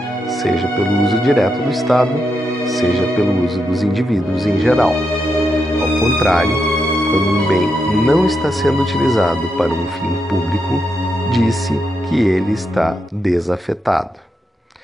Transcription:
0.05 B2 D#3 F#4 F#5
1.64 E5
2.17 D#5
4.24 D#2 D#4 G#4 D#5
5.80 D#6
6.34 C#6
7.41 B5
8.55 F#2 C#4 G#4 B5
9.72 A#5

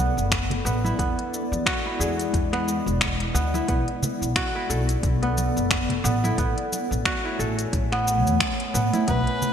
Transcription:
Already playing: B3 E4 F#4 A4 D5
0.17 F#1, cabasa
0.32 finger snap, kick, closed hi-hat, cabasa
0.50 closed hi-hat, low conga
0.65 A1 B3, cabasa
0.84 E4, high conga, cabasa
0.99 E2 G#3 B3 E4, kick, closed hi-hat, cabasa
1.19 closed hi-hat
1.34 cabasa
1.52 E2, cabasa
1.66 F#4, finger snap, kick, closed hi-hat, cabasa
1.85 E4
2.00 E2 G#4, cabasa
2.19 closed hi-hat, cabasa
2.34 E2, kick, closed hi-hat, cabasa
2.53 B3, finger snap, closed hi-hat
2.68 cabasa
2.86 E1, cabasa
3.01 finger snap, kick, closed hi-hat, cabasa
3.20 closed hi-hat
3.34 D2 B3, cabasa
3.54 E4, muted conga, cabasa
3.68 B1 B3 A4 D5, kick, closed hi-hat, cabasa
3.88 closed hi-hat
4.03 low conga, cabasa
4.22 B1, cabasa
4.36 F#4, finger snap, kick, closed hi-hat, cabasa
4.55 E4
4.69 B1 A4, cabasa
4.89 closed hi-hat, cabasa
5.03 B1, kick, closed hi-hat, cabasa
5.22 B3, closed hi-hat
5.37 muted conga, high conga, cabasa
5.56 F#1, cabasa
5.71 finger snap, kick, closed hi-hat, cabasa
5.90 closed hi-hat, low conga
6.04 A1 B3, cabasa
6.24 E4, high conga, cabasa
6.38 A1 A3 B3 C#5 G#5, kick, closed hi-hat, cabasa
6.58 closed hi-hat
6.72 high conga, cabasa
6.91 A1, cabasa
7.05 F#4, finger snap, kick, closed hi-hat, cabasa
7.25 E4
7.39 A1 A4, cabasa
7.59 closed hi-hat, cabasa
7.73 A1, kick, closed hi-hat, cabasa
7.92 B3, finger snap, closed hi-hat
8.08 cabasa
8.26 E2, cabasa
8.40 finger snap, kick, closed hi-hat, cabasa
8.60 closed hi-hat
8.74 A2 B3, cabasa
8.93 E4, closed hi-hat, muted conga, cabasa
9.07 B1 B3 A4 B4 D5, kick, closed hi-hat, cabasa
9.27 closed hi-hat
9.42 low conga, cabasa

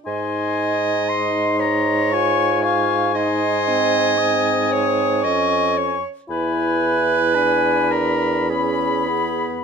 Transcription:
0.06 G#2 D#4 D#5 G#5 C6
1.07 C6
1.59 C#5 A#5
2.11 F4 G#5 C#6
2.63 F5 C#6
3.15 D#4 D#5 G#5 C6
3.68 C4
4.18 C4 D#6
4.72 C#5
5.23 F2 C#4 D#5 C#6
5.77 C#5
6.29 E2 E4 B4 G#5 B5
7.35 D4 G#5 B5
7.91 A#4 A#5
8.49 C#4 G#4 B5
9.08 B3

